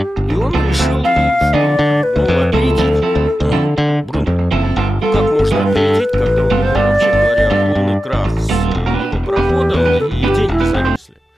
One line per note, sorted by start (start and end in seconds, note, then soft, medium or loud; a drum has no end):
0.00 0.29 G4 medium
0.16 0.27 G1 medium
0.16 muted clean electric guitar stroke soft
0.29 0.51 A1 medium
0.29 muted clean electric guitar stroke soft
0.41 muted clean electric guitar stroke soft
0.53 0.75 C#2 medium
0.53 0.68 F3 medium
0.53 0.67 B3 medium
0.53 0.67 D4 medium
0.53 0.66 A4 loud
0.67 0.77 F3 soft
0.67 0.78 B3 medium
0.67 0.78 D4 medium
0.67 0.78 A4 medium
0.78 1.00 D2 loud
0.78 0.93 F3 medium
0.78 0.92 C4 medium
0.78 0.91 E4 loud
0.78 0.91 A4 loud
0.92 muted clean electric guitar stroke soft
1.04 1.15 F3 medium
1.04 1.15 C4 medium
1.04 1.15 E4 medium
1.04 1.15 A4 medium
1.04 1.55 F5 loud
1.16 1.27 D2 medium
1.16 1.28 F3 medium
1.16 1.28 C4 medium
1.16 1.28 E4 medium
1.16 1.27 A4 medium
1.29 muted clean electric guitar stroke soft
1.41 1.51 D2 medium
1.41 muted clean electric guitar stroke soft
1.53 1.75 D3 medium
1.53 1.73 F3 medium
1.53 1.66 C4 medium
1.53 1.66 E4 medium
1.53 1.65 A4 medium
1.53 2.05 D5 loud
1.66 muted clean electric guitar stroke soft
1.78 2.00 D3 loud
1.78 muted clean electric guitar stroke soft
1.90 muted clean electric guitar stroke soft
2.03 2.54 B4 loud
2.16 2.26 D2 medium
2.16 muted clean electric guitar stroke soft
2.28 2.49 F2 loud
2.28 muted clean electric guitar stroke soft
2.40 muted clean electric guitar stroke soft
2.52 2.74 C#2 medium
2.52 2.65 F3 medium
2.52 2.65 C4 medium
2.52 2.65 E4 medium
2.52 4.02 A4 medium
2.52 2.64 A4 loud
2.65 2.77 F3 soft
2.65 2.77 C4 medium
2.65 2.77 E4 medium
2.65 2.77 A4 medium
2.78 2.99 D2 loud
2.78 2.92 F3 loud
2.78 2.90 C4 loud
2.78 2.89 E4 loud
2.78 2.89 A4 loud
2.90 muted clean electric guitar stroke soft
3.02 3.14 F3 medium
3.02 3.14 C4 medium
3.02 3.14 E4 medium
3.02 3.13 A4 medium
3.14 3.26 D2 medium
3.14 3.26 F3 medium
3.14 3.26 C4 medium
3.14 3.26 E4 medium
3.14 3.26 A4 medium
3.27 muted clean electric guitar stroke soft
3.40 3.51 D2 loud
3.40 muted clean electric guitar stroke soft
3.52 3.73 D3 medium
3.52 3.66 F3 medium
3.52 3.64 C4 medium
3.52 3.64 E4 loud
3.52 3.63 A4 medium
3.64 muted clean electric guitar stroke medium
3.77 3.98 D3 loud
3.77 muted clean electric guitar stroke medium
3.88 muted clean electric guitar stroke soft
4.14 4.25 D2 medium
4.14 muted clean electric guitar stroke medium
4.26 4.48 F2 medium
4.26 muted clean electric guitar stroke soft
4.39 muted clean electric guitar stroke soft
4.51 4.73 F#1 medium
4.51 4.64 F3 medium
4.51 4.63 C4 medium
4.51 4.63 E4 loud
4.51 4.62 A4 loud
4.63 4.76 F3 soft
4.63 4.76 C4 medium
4.63 4.75 E4 medium
4.63 4.75 A4 medium
4.76 4.97 G1 loud
4.76 4.91 G3 medium
4.76 4.89 B3 loud
4.76 4.88 F4 loud
4.76 4.88 A4 medium
4.89 muted clean electric guitar stroke soft
5.02 5.13 G3 medium
5.02 5.13 B3 medium
5.02 5.13 F4 medium
5.02 5.53 A4 medium
5.02 5.13 A4 medium
5.14 5.24 G1 loud
5.14 5.26 G3 medium
5.14 5.26 B3 medium
5.14 5.26 F4 medium
5.14 5.25 A4 medium
5.27 muted clean electric guitar stroke soft
5.39 5.49 G1 loud
5.39 muted clean electric guitar stroke soft
5.51 5.72 G2 loud
5.51 5.71 G3 medium
5.51 5.64 B3 loud
5.51 5.63 F4 loud
5.51 5.63 A4 loud
5.51 5.63 B4 medium
5.64 5.77 B4 medium
5.64 muted clean electric guitar stroke soft
5.75 5.97 G2 loud
5.75 6.02 A4 loud
5.75 muted clean electric guitar stroke soft
5.90 muted clean electric guitar stroke soft
6.00 6.64 B4 medium
6.13 6.24 G1 loud
6.13 muted clean electric guitar stroke soft
6.26 6.47 A1 loud
6.26 muted clean electric guitar stroke soft
6.38 muted clean electric guitar stroke soft
6.50 6.71 F#1 loud
6.50 6.63 G3 medium
6.50 6.62 B3 medium
6.50 6.62 F4 medium
6.50 6.61 A4 loud
6.62 6.74 G3 medium
6.62 6.74 B3 medium
6.62 6.74 F4 medium
6.62 6.74 A4 medium
6.62 6.77 C5 loud
6.75 6.96 G1 loud
6.75 6.90 G3 medium
6.75 6.88 B3 medium
6.75 6.87 F4 medium
6.75 6.87 A4 loud
6.75 8.24 D5 loud
6.88 muted clean electric guitar stroke medium
7.01 7.12 G3 medium
7.01 7.12 B3 medium
7.01 7.12 F4 medium
7.01 7.11 A4 medium
7.13 7.23 G1 medium
7.13 7.24 G3 soft
7.13 7.24 B3 medium
7.13 7.24 F4 medium
7.13 7.24 A4 medium
7.26 muted clean electric guitar stroke soft
7.38 7.48 G1 medium
7.38 muted clean electric guitar stroke soft
7.50 7.71 G2 loud
7.50 7.64 G3 medium
7.50 7.62 B3 medium
7.50 7.62 F4 medium
7.50 7.61 A4 loud
7.63 muted clean electric guitar stroke soft
7.75 7.96 G2 medium
7.75 muted clean electric guitar stroke soft
7.88 muted clean electric guitar stroke soft
8.13 8.23 G1 medium
8.13 muted clean electric guitar stroke soft
8.24 8.46 A1 medium
8.24 muted clean electric guitar stroke medium
8.37 muted clean electric guitar stroke soft
8.49 8.71 D#1 medium
8.49 8.62 G3 medium
8.49 8.61 B3 medium
8.49 8.61 F4 medium
8.49 8.60 A4 medium
8.61 8.74 G3 soft
8.61 8.73 B3 medium
8.61 8.73 F4 medium
8.61 8.73 A4 medium
8.74 8.95 E1 loud
8.74 muted clean electric guitar stroke soft
8.86 8.98 B3 medium
8.86 8.98 D4 medium
8.86 8.99 G4 medium
8.86 8.99 B4 medium
8.99 9.10 B3 medium
8.99 9.11 D4 medium
8.99 9.11 G4 medium
8.99 9.11 B4 medium
9.12 9.22 E1 medium
9.12 muted clean electric guitar stroke soft
9.24 9.77 G4 loud
9.24 muted clean electric guitar stroke soft
9.36 9.47 E1 medium
9.36 9.48 B3 medium
9.36 9.48 D4 medium
9.36 9.49 G4 medium
9.36 9.49 B4 medium
9.49 9.70 E2 medium
9.49 muted clean electric guitar stroke medium
9.62 muted clean electric guitar stroke soft
9.74 9.95 E2 medium
9.74 9.99 B4 loud
9.74 muted clean electric guitar stroke soft
9.86 9.97 B3 medium
9.86 9.98 D4 medium
9.86 9.98 G4 medium
9.86 9.98 B4 medium
9.98 10.06 A4 medium
9.98 muted clean electric guitar stroke soft
10.11 10.24 E1 medium
10.11 muted clean electric guitar stroke medium
10.23 10.45 G1 medium
10.23 10.38 B3 medium
10.23 10.36 D4 loud
10.23 10.35 G4 medium
10.23 10.47 G4 loud
10.23 10.35 B4 loud
10.36 muted clean electric guitar stroke soft
10.48 10.69 E1 medium
10.48 10.77 E4 medium
10.48 muted clean electric guitar stroke soft
10.60 10.72 B3 medium
10.60 10.72 D4 medium
10.60 10.72 G4 medium
10.60 10.72 B4 medium
10.73 10.95 F1 loud
10.73 10.96 C4 medium
10.73 muted clean electric guitar stroke soft
10.85 10.96 A3 medium
10.85 10.96 D4 medium
10.85 10.96 G4 medium
10.85 10.96 C5 medium